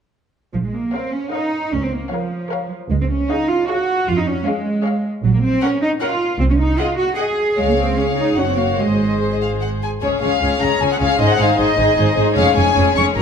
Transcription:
0.54 A#1 F3
0.64 G#3
0.73 A#3
0.94 C4 A#4 C#5 F5
1.13 C#4
1.32 D#4 A#4 C#5 F5
1.72 C#2 C#4
1.83 C4
1.92 A#3
2.11 F3 A#4 C#5 F5
2.51 A#4 C#5 F5
2.90 C#2 G#3
3.01 C4
3.11 C#4
3.29 D#4 G#4 C#5 F5
3.49 F4
3.68 F#4 G#4 C#5 F5
4.07 F2 F4
4.18 D#4
4.28 C#4
4.46 G#3 G#4 C#5 F5
4.84 G#4 C#5 F5
5.23 A#1 F#3
5.34 A#3
5.43 C4
5.61 C#4 A#4 C#5 F#5
5.82 D#4
6.01 F4 A#4 C#5 F#5
6.39 C2 C4
6.50 C#4
6.59 D#4
6.78 F4 G#4 D#5 F#5
6.98 F#4
7.16 G#4 D#5 F#5
7.56 C#2 G#3 G#4 C#5 F5
7.68 A#3
7.78 C4
7.97 C#4 G#4 C#5 F5
8.18 D#4
8.37 F#1 C#4 F#4 C#5 F#5
8.48 C4
8.58 A#3 F5
8.78 G#1 G#3 G#4 C5 D#5
9.20 C5
9.32 D#5
9.42 F5
9.61 F#5
9.83 G#5
10.02 C#2 C#3 G#3 C#4 G#4 C#5
10.22 C#2 C#3 G#3 C#4 G#4 C#5 F5
10.41 C#2 C#3 G#3 C#4 G#4 C#5
10.61 C#2 C#3 G#3 C#4 G#4 C#5 A#5
10.81 C#2 C#3 G#3 C#4 G#4 C#5 G#5
10.92 F#5
11.00 C#2 C#3 G#3 C#4 G#4 C#5 F5
11.19 G#1 G#2 G#3 D#4 G#4 C5 D#5
11.30 F#5
11.38 G#1 G#2 G#3 D#4 G#4 C5 F5
11.58 G#1 G#2 G#3 D#4 G#4 C5 D#5
11.77 G#1 G#2 G#3 D#4 G#4 C5
11.97 G#1 G#2 G#3 D#4 G#4 C5
12.16 G#1 G#2 G#3 D#4 G#4 C5
12.34 F1 F2 G#3 C#4 G#4 C#5 F5
12.54 F1 F2 G#3 C#4 G#4 C#5 G#5
12.74 F1 F2 G#3 C#4 G#4 C#5
12.94 F1 F2 G#3 C#4 G#4 C#5 C#6
13.15 F#1 F#2 F#3 C#4 D#4 A#4 A#5

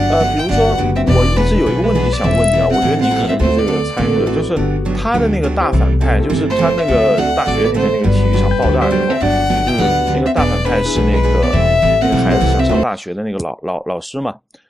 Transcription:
Already playing: G1 D3 F#3 B3 D4 G4 F#5
0.20 D3 F#3 B3 D4 G4
0.37 E4 G5
0.49 G1 D3 F#3 B3 D4 G4 F#5
0.68 D4 F#4 G4 B4
0.78 F#1 D3 F#3 B3 D4 G4
0.96 C4 E5
1.07 E1 E3 B3 D4 G#4 D5
1.36 E3 G#3 B3 D4 G#4 B4
1.54 D4 E4 G#4 B4
1.66 B1 E3 B3 D4 G#4
1.84 G#3 B4
1.95 E3 B3 D4 G#4
2.13 B3 D5
2.22 E1 E3 G3 C4 E4 A4 E5
2.53 E3 G3 C4 E4 A4
2.71 C4 F#5
2.82 A1 E3 G3 C4 E4 A4
3.01 C4 F#5
3.10 E3 G3 C4 E4 A4
3.29 C4 E5
3.39 D2 D3 A3 C4 F#4 A4 C5
3.43 A3
3.58 B3 D5
3.67 D3 A3 C4 F#4 A4
3.97 A1 D3 A3 C4 F#4 A4
4.16 C4 E4 F#4 B4
4.26 D3 A3 C4 F#4 A4
4.56 G1 D3 F#3 B3 D4 F#4 G4 A4
4.85 D3 F#3 B3 D4 G4
5.14 D2 D3 F#3 B3 D4 G4
5.43 D3 F#3 B3 D4 G4
5.61 C4 E4 G4 C5
5.72 C2 C3 E3 G3 C4 E4 A4
6.01 C3 E3 G3 C4 E4 A4
6.19 C4 E4 G4 A4
6.29 G1 C3 E3 G3 C4 E4 A4
6.50 A3 C5
6.58 C3 E3 G3 C4 E4 A4
6.78 C4 E5
6.87 D2 D3 A3 C4 F#4 A4
7.17 D3 A3 C4 D4 F#4 A4 F#5
7.46 A1 D3 A3 C4 F#4 A4 D5
7.64 B3 D5
7.74 D3 A3 C4 F#4 A4 C5
8.04 G1 D3 F#3 G3 B3 D4 G4 B4
8.33 D3 F#3 B3 D4 G4
8.51 G5
8.62 D2 D3 F#3 B3 D4 F#4 G4
8.80 G3 C5 E5
8.90 D3 F#3 B3 D4 G4 G5
9.10 C4 E5
9.20 G1 D3 F#3 B3 D4 G4 F#5
9.49 D3 F#3 B3 D4 G4
9.67 E4 G5
9.78 D2 D3 F#3 B3 D4 F#4 G4 B4 F#5
10.07 D3 F#3 B3 D4 G4
10.26 C4 E5
10.36 E1 E3 B3 D4 G#4 D5
10.65 E3 G#3 B3 D4 G#4 B4
10.85 B3 D4 E4 G#4 B4
10.95 B1 E3 B3 D4 G#4
11.13 G#3 B4
11.23 E3 B3 D4 G#4
11.43 B3 D5
11.53 E1 E3 G3 C4 E4 A4 E5
11.82 A1 E3 G3 C4 E4 A4
12.01 C4 F#5
12.12 B1 E3 G3 C4 E4 A4
12.29 C4 E4 G4 A4 B4 F#5
12.41 C2 E3 G3 C4 E4 A4
12.59 C4 E5
12.69 D2 D3 A3 C4 C#4 D#4 F4 F#4 A4 A#4 B4 C5

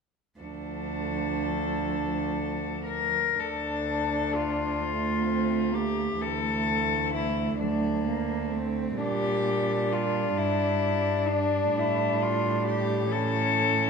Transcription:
0.39 D2 F3 D4 A4
2.85 A#4
3.36 D2 D4 A4
4.36 F4
4.79 A3
5.24 C4
5.72 A#3 G4
6.17 D2 E3 A3
6.22 A4
7.13 E4
7.59 D2 F#3 A3 D4
8.06 A#3
8.51 A3 C4
8.97 A#2 G3 D4 G4
9.93 F4
10.37 G2 E4
11.29 D4
11.75 A2 E4
12.22 F4
12.67 G4
13.11 E3 C#4 A4

